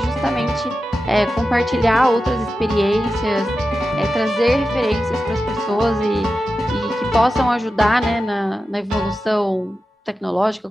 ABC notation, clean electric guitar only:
X:1
M:4/4
L:1/16
Q:"Swing 16ths" 1/4=135
K:A
V:1 name="Clean electric guitar"
A G F F A d c B2 A B2 z2 F G | A B c z c2 A2 c A A A B c2 B | A G F z A d c B2 A B2 G2 F G | A B c z c2 A2 c A A A B c2 B |
[FAd]2 [FAd]2 z2 [FAd]2 [EGB]2 z6 | A2 z12 z2 |]